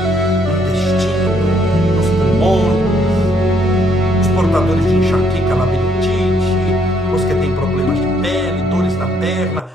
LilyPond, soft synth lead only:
\new Staff \with { instrumentName = "Soft synth lead" } { \time 4/4 \key d \lydian \tempo 4 = 75 e''8 d''8 cis''8 a'2 gis'8 | fis'4. e'8 fis'2~ | fis'2. r4 | }